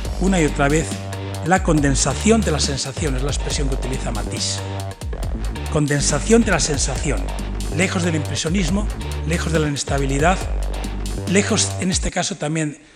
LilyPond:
<<
  \new Staff \with { instrumentName = "Distorted electric guitar" } { \time 4/4 \key g \minor \tempo 4 = 139 r8. <d' g' bes'>8 r4 r16 <d' g' bes'>8 r4 | r8. <d' g' bes'>8 r8. <d' g' bes'>16 r8 <d' g' bes'>16 r8. <d' g' bes'>16 | r8. <d' g' bes'>8 r4 r16 <d' g' bes'>8 r4 | r8. <d' g' bes'>8 r8. <d' g' bes'>16 r8 <d' g' bes'>16 r8. <d' g' bes'>16 |
r8. <d' g' bes'>8 r4 r16 <d' g' bes'>8 r4 | r8. <d' g' bes'>8 r8. <d' g' bes'>16 r8 <d' g' bes'>16 r8. <d' g' bes'>16 | r8. <d' g' bes'>8 r4 r16 <d' g' bes'>8 r4 | }
  \new Staff \with { instrumentName = "Wobble bass" } { \clef bass \time 4/4 \key g \minor r4 g,,8. r2 r16 | r16 a,,8 d,4. r4. r16 | r4 g,,8. r2 r16 | r16 a,,8 d,8 r8 g,,4. r8. |
r4 g,,8. r2 r16 | r16 a,,8 d,4. r4. r16 | r4 g,,8. r2 r16 | }
  \new Staff \with { instrumentName = "Wobble bass" } { \clef bass \time 4/4 \key g \minor g,,4 r8. g,4. r8 f,,16~ | f,,16 r2 r8 g,16 g,,8. g,,16 | g,,4 r8. g,4. r8 f,,16~ | f,,16 r2. f,,8. |
g,,4 r8. g,4. r8 f,,16~ | f,,16 r2 r8 g,16 g,,8. g,,16 | g,,4 r8. g,4. r8 f,,16 | }
  \new DrumStaff \with { instrumentName = "Drums" } \drummode { \time 4/4 <cymc hh bd>8 hh16 hh16 hh8 hho8 <hh sn>8 <hh ss>8 hh16 <hh ss>16 <hh bd>16 ss16 | <hh bd>8 hh16 hh16 hh8 hho8 <hh sn>8 hh16 bd16 hh16 hh16 <hh bd ss>8 | <hh bd>8 hh16 hh16 hh8 hho8 <hh sn>8 <hh ss>8 hh16 <hh ss>16 <hh bd>16 ss16 | <hh bd>8 hh16 <hh ss>16 hh8 hho8 <hh sn>8 hh16 bd16 hh16 hh16 <hh bd ss>8 |
<hh bd>8 hh16 hh16 hh8 hho8 <hh sn>8 <hh ss>8 hh16 <hh ss>16 <hh bd>16 ss16 | <hh bd>8 hh16 hh16 hh8 hho8 <hh sn>8 hh16 bd16 hh16 hh16 <hh bd ss>8 | <hh bd>8 hh16 hh16 hh8 hho8 <hh sn>8 <hh ss>8 hh16 <hh ss>16 <hh bd>16 ss16 | }
>>